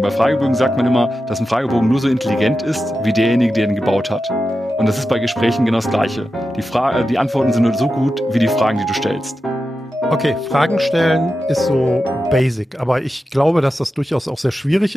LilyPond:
<<
  \new Staff \with { instrumentName = "Vibraphone" } { \time 4/4 \key f \minor \tempo 4 = 155 des''4 ees''8 e''2 r8 | r4. c''8 ees''4. e''8~ | e''8 des''8 ees''4. fes''4 des''8 | ees''4. f''4 r4. |
r2 r8 des''8 ees''8 e''8 | f''8 aes'8 c''8 ees''8 f''8 aes''8 r4 | r4. ees''8 e''8 g'8 bes'8 des''8 | ees''8 f''8 \tuplet 3/2 { ees''8 des''8 c''8 } bes'8 des''8 f''8 ees''8 | }
  \new Staff \with { instrumentName = "Grand piano" } { \time 4/4 \key f \minor <g, bes des' f'>16 r16 <g, bes des' ees'>16 r16 <g, bes des' g'>16 r16 <g, bes des' f'>8 <c bes e' g'>4. r8 | r16 <f, aes c' ees' g'>4 r8 <f, aes c' ees' g'>8. r8 <f, aes c' ees' g'>4 | r16 <des ces' ees' fes'>4 r8 <des ces' ees' ges'>16 r4 <ges, bes des' fes' aes'>4 | r16 <aes, bes c' g'>4 r8 <aes, bes c' ees'>8. r8 <aes, bes c' g'>4 |
r16 <ees, ges des' f'>4 r8 <ees, ges des' ees'>16 r4 <aes, bes c' ges'>4 | r16 <des c' ees' f' aes'>4 r8 <des c' ees' f' aes'>8. r8 <des c' ees' f' aes'>4 | r16 <c bes e' g'>4 r8 <c bes e' bes'>8. r8 <c bes e' g'>4 | r16 <f, aes c' ees' g'>4 r8 <f, aes c' ees' g'>8. r8 <f, aes c' ees' g'>4 | }
>>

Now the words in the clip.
Bei Fragebögen sagt man immer, dass ein Fragebogen nur so intelligent ist, wie derjenige, der ihn gebaut hat. Und das ist bei Gesprächen genau das Gleiche. Die, Fra die Antworten sind nur so gut, wie die Fragen, die du stellst. Okay, Fragen stellen ist so basic, aber ich glaube, dass das durchaus auch sehr schwierig